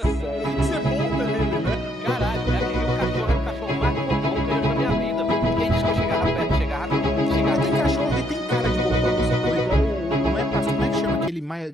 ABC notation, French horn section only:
X:1
M:3/4
L:1/8
Q:1/4=112
K:C#m
V:1 name="French horn section"
[G,E]6 | [F,D]6 | [G,E]6- | [G,E]6 |
[G,E]6 | [F,D]6 | [G,E]6 |]